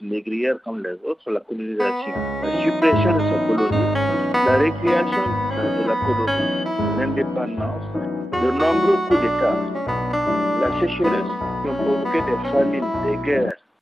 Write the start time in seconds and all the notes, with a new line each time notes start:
1.80 B3
2.03 C#4
2.15 C#2
2.43 D#4
2.53 E3 F#3 B3 C#4 D#4
2.82 E4
2.92 G#1 G#2
3.19 D#4
3.30 E3 F#3 B3 C#4 D#4
3.58 F#4
3.70 G#1 G#2 D#4
3.95 C#4
4.09 E3 F#3 B3 C#4 D#4
4.34 B3
4.47 G#1
4.85 E3 F#3 B3 C#4 D#4
5.12 B3
5.25 G#1
5.50 C#4
5.62 E3 F#3 B3 C#4 D#4
5.88 B3
6.01 G#1
6.27 C#4
6.39 E3 F#3 B3 C#4 D#4
6.65 E4
6.79 G#1 G#2
7.17 E3 F#3 B3 C#4 D#4
7.57 G#1
7.94 E3 F#3 B3 C#4 D#4
8.32 E2 F#4
8.59 F#4
8.70 F#3 G3 A3 D4 E4
9.10 B1 D4
9.48 F#3 G3 A3 D4 E4
9.74 C#4
9.86 B1 B2 B3
10.13 D4
10.26 F#3 G3 A3 D4 E4
10.65 B1
11.02 F#3 G3 A3 B3 D4 E4
11.29 B3
11.41 B1
11.66 C#4
11.78 F#3 G3 A3 D4 E4
12.04 B3
12.18 B1 B2
12.44 C#4
12.55 F#3 G3 A3 D4 E4
12.82 E4
12.94 B1
13.33 F#3 G3 A3 D4 E4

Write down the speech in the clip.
négrière comme les autres, la colonisation, la suppression de sa colonie, la récréation de la colonie, l'indépendance, de nombreux coups d'État, la sécheresse qui ont provoqué des famines, des guerres,